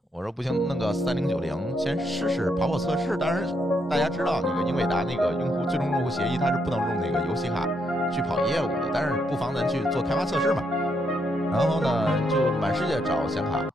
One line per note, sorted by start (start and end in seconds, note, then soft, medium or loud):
0.49 4.39 F3 medium
0.49 4.40 C#4 medium
0.49 0.68 A#4 loud
0.49 4.40 A#4 medium
0.87 1.05 D#5 medium
1.24 1.33 C#5 medium
1.73 1.82 D#5 medium
1.98 2.06 F5 medium
2.22 2.31 C#5 medium
2.47 2.64 C#5 loud
2.84 3.01 F5 medium
3.21 3.30 D#5 medium
3.70 3.79 C#5 medium
3.94 4.03 A#4 medium
4.19 4.28 C#5 medium
4.43 8.33 F3 medium
4.43 8.33 C4 medium
4.43 8.34 G#4 medium
4.43 4.61 C5 loud
4.81 4.98 F5 medium
5.18 5.27 D#5 medium
5.67 5.76 F5 medium
5.92 6.01 G#5 medium
6.17 6.25 F5 medium
6.41 6.58 F5 loud
6.78 6.95 G#5 medium
7.14 7.23 F5 medium
7.63 7.72 D#5 medium
7.88 8.23 F5 medium
8.37 12.02 F3 medium
8.37 12.02 C#4 medium
8.37 12.03 G#4 medium
8.37 8.55 C#5 loud
8.74 8.92 D#5 medium
9.11 9.20 C#5 medium
9.60 9.69 D#5 medium
9.85 9.94 F5 medium
10.10 10.18 C#5 medium
10.34 10.52 C#5 loud
10.71 10.89 F5 medium
11.08 11.17 D#5 medium
11.57 11.66 C#5 medium
11.82 11.90 A#4 medium
12.06 13.69 D#3 medium
12.06 13.69 C4 medium
12.06 13.69 G#4 medium
12.06 12.15 C5 medium
12.31 12.48 C5 loud
12.68 12.85 F5 medium
13.05 13.13 D#5 medium
13.54 13.63 F5 medium